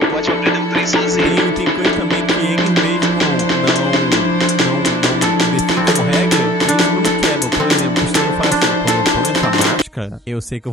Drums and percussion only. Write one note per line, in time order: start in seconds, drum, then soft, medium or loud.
0.02 snare medium
0.10 closed hi-hat medium
0.28 snare medium
0.47 snare medium
0.47 closed hi-hat medium
0.76 snare soft
0.83 closed hi-hat medium
0.94 snare medium
1.20 snare soft
1.20 closed hi-hat medium
1.23 snare soft
1.26 snare soft
1.38 snare medium
1.56 closed hi-hat medium
1.67 snare soft
1.85 snare medium
1.93 closed hi-hat medium
2.11 snare soft
2.29 snare medium
2.29 closed hi-hat medium
2.59 snare soft
2.66 closed hi-hat medium
2.77 snare medium
3.03 snare soft
3.03 closed hi-hat medium
3.21 snare medium
3.39 closed hi-hat medium
3.50 snare soft
3.68 snare medium
3.76 closed hi-hat medium
3.94 snare soft
4.12 snare medium
4.12 closed hi-hat medium
4.41 snare soft
4.49 closed hi-hat medium
4.59 snare medium
4.85 snare soft
4.85 closed hi-hat medium
5.04 snare medium
5.04 closed hi-hat soft
5.22 snare soft
5.22 closed hi-hat medium
5.40 snare medium
5.59 closed hi-hat medium
5.69 snare soft
5.88 snare medium
5.95 closed hi-hat medium
6.14 snare soft
6.32 snare medium
6.32 closed hi-hat medium
6.61 snare soft
6.69 closed hi-hat medium
6.79 snare medium
7.05 snare soft
7.05 closed hi-hat medium
7.24 snare medium
7.42 closed hi-hat medium
7.53 snare soft
7.71 snare medium
7.79 closed hi-hat medium
7.97 snare soft
8.15 snare medium
8.15 closed hi-hat medium
8.44 snare medium
8.52 closed hi-hat medium
8.62 snare medium
8.88 snare medium
8.88 closed hi-hat medium
9.07 snare medium
9.25 closed hi-hat medium
9.36 snare medium
9.54 snare soft
9.59 snare soft
9.59 closed hi-hat medium
9.65 snare medium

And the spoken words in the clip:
O Batman três sozinho. Tem, tem coisa também que eles mesmo não não não definem como regra e eles mesmo quebram. Por exemplo, o pistoleiro fala assim: quando eu ponho essa máscara, eu sei que eu